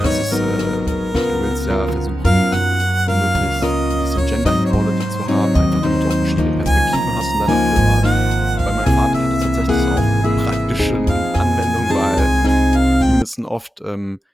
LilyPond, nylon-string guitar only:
\new Staff \with { instrumentName = "Nylon-string guitar" } { \time 4/4 \key ges \lydian \tempo 4 = 109 << { <ges ces' ees'>8 <ges ces' ees'>4. <ces' f' bes'>8 r8 <ces' f' bes'>8 r8 | <des' f' bes'>4 r8 <des' f' bes'>4 <des' f' bes'>4. | <ges c' ees'>4 r8 <ges c' ees'>4 <ges c' ees'>4 <f bes ees'>8~ | <f bes ees'>4. <f bes ees'>4 <f bes ees'>4. |
<bes e' gis'>4. <bes e' gis'>4 <bes e' gis'>4 <c' dis' gis'>8~ | <c' dis' gis'>4. <c' ees' aes'>4 <c' ees' aes'>4. | } \\ { aes,2 des2 | ges2 des2 | aes,2 ees2 | des2 aes,2 |
c2 c2 | f2 c2 | } >> }